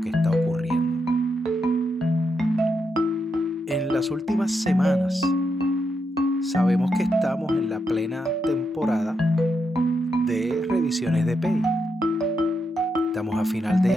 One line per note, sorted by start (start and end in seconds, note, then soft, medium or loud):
0.00 0.13 A3 medium
0.14 0.51 E3 medium
0.33 0.89 B4 medium
0.70 1.06 B3 medium
1.07 1.45 B3 medium
1.46 2.02 A4 medium
1.64 2.02 B3 medium
2.01 2.39 E3 medium
2.40 2.77 A3 medium
2.58 3.15 E5 medium
2.96 3.33 E4 medium
3.34 3.72 E4 medium
3.71 4.28 D5 medium
3.90 4.28 E4 medium
4.28 4.66 A3 medium
4.66 5.04 F#3 medium
4.85 5.42 C#5 medium
5.23 5.59 C#4 medium
5.61 5.98 C#4 medium
6.17 6.55 C#4 medium
6.55 6.93 F#3 medium
6.92 7.30 A3 medium
7.12 7.68 E5 medium
7.49 7.86 E4 medium
7.87 8.25 E4 medium
8.26 8.82 D5 medium
8.44 8.82 E4 medium
8.82 9.20 A3 medium
9.19 9.57 E3 medium
9.38 9.95 B4 medium
9.76 10.12 B3 medium
10.13 10.51 B3 medium
10.51 11.07 A4 medium
10.70 11.07 B3 medium
11.07 11.45 E3 medium
11.45 11.83 A3 medium
11.64 12.21 F#5 medium
12.02 12.37 E4 medium
12.21 12.77 D5 medium
12.39 12.76 E4 medium
12.77 13.33 F#5 medium
12.96 13.33 E4 medium
13.32 13.70 A3 medium
13.70 13.94 F#3 medium
13.89 13.94 D5 medium